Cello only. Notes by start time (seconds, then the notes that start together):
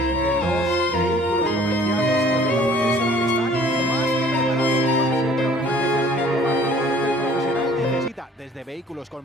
Already playing: C2
0.42 F2
0.93 F2
1.46 G#2
1.98 C3
2.51 A#2
3.55 C3
5.65 C#3
7.83 C3